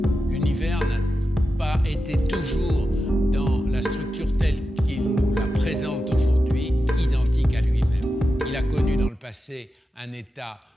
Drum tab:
HH |----------------|----------------|x-x-x-x-x-x-x-x-|
SD |----r-------r---|----r-------r---|----r-------r---|
BD |o-o----o-o-o--o-|--o----o-o-o-o--|o-o----o-o-o--o-|